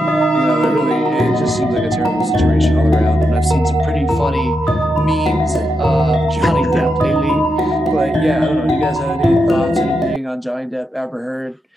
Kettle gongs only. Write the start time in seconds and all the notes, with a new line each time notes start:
Already playing: D#3
0.07 D#5
0.64 E4
1.19 A#2
1.77 E4
2.34 D#4
2.39 D#2
2.93 E4
4.09 E4
4.68 D#5
5.27 E4
5.85 D#3
6.42 E4
7.01 D#5
7.59 E4
8.15 E3
8.70 E4
9.24 E4
9.76 E4